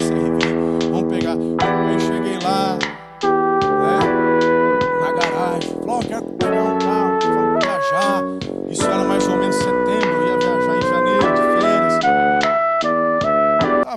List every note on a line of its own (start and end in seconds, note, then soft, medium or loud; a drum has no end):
0.00 1.57 E2 loud
0.00 1.56 E3 medium
0.00 1.57 E4 medium
0.00 1.58 F#4 medium
0.00 1.58 G4 medium
0.00 1.59 D5 medium
0.00 closed hi-hat soft
0.41 finger snap medium
0.41 closed hi-hat medium
0.81 closed hi-hat medium
1.21 kick medium
1.21 closed hi-hat soft
1.59 2.37 E2 loud
1.59 3.96 E3 medium
1.59 3.97 E4 medium
1.59 3.98 F#5 medium
1.59 kick medium
1.59 closed hi-hat medium
1.63 3.98 G4 medium
1.63 3.99 D5 medium
2.00 closed hi-hat soft
2.41 2.91 D2 medium
2.41 closed hi-hat soft
2.81 finger snap medium
2.81 closed hi-hat medium
3.21 3.58 E2 medium
3.21 4.04 G4 medium
3.21 closed hi-hat soft
3.61 4.03 D2 medium
3.61 kick medium
3.61 closed hi-hat soft
3.98 4.83 E2 loud
3.98 6.36 E3 medium
3.98 6.37 E4 soft
3.98 6.37 F#4 medium
3.98 kick loud
3.98 closed hi-hat medium
4.03 6.38 G4 soft
4.03 5.62 B4 loud
4.03 6.39 D5 medium
4.41 closed hi-hat soft
4.81 6.43 E1 medium
4.81 kick medium
4.81 closed hi-hat soft
5.21 finger snap medium
5.21 closed hi-hat medium
5.61 closed hi-hat soft
6.02 kick medium
6.02 closed hi-hat soft
6.39 7.17 F#2 medium
6.39 8.76 F#3 medium
6.39 8.77 F#4 soft
6.39 8.78 A4 soft
6.39 kick medium
6.39 closed hi-hat medium
6.44 7.57 A4 medium
6.44 8.79 C#5 soft
6.44 6.50 D#5 soft
6.52 8.83 E5 medium
6.80 closed hi-hat soft
7.21 7.71 E2 medium
7.21 closed hi-hat soft
7.56 7.65 E5 medium
7.61 8.42 C#5 medium
7.61 finger snap medium
7.61 closed hi-hat medium
8.02 8.38 F#2 medium
8.02 closed hi-hat medium
8.41 8.78 F#1 medium
8.41 kick medium
8.41 closed hi-hat soft
8.79 9.63 G1 medium
8.79 11.16 G3 soft
8.79 11.17 D4 medium
8.79 11.17 A4 soft
8.79 10.84 B4 medium
8.79 kick medium
8.79 closed hi-hat medium
8.83 11.18 D5 medium
8.83 11.19 E5 medium
9.21 closed hi-hat soft
9.61 11.23 B1 medium
9.61 kick medium
9.61 closed hi-hat soft
10.01 finger snap medium
10.01 closed hi-hat medium
10.41 closed hi-hat medium
10.81 11.24 C5 medium
10.81 kick medium
10.81 closed hi-hat soft
11.19 11.97 E2 medium
11.19 13.56 E3 medium
11.19 13.57 D4 soft
11.19 13.57 F#4 soft
11.19 kick loud
11.19 closed hi-hat medium
11.23 13.58 G4 soft
11.23 11.65 D5 medium
11.23 13.59 E5 medium
11.60 12.02 E5 medium
11.60 closed hi-hat soft
12.01 12.51 D2 medium
12.01 12.39 F#5 medium
12.01 closed hi-hat soft
12.41 12.79 E5 medium
12.41 finger snap medium
12.41 closed hi-hat medium
12.81 13.17 E2 medium
12.81 13.26 D5 medium
12.81 closed hi-hat medium
13.21 13.63 D2 medium
13.21 13.65 E5 medium
13.21 kick medium
13.21 closed hi-hat soft
13.59 13.83 E2 loud
13.59 13.83 E3 medium
13.59 13.83 D4 soft
13.59 13.83 F#4 soft
13.59 kick medium
13.59 closed hi-hat medium
13.64 13.83 G4 medium
13.64 13.83 D5 medium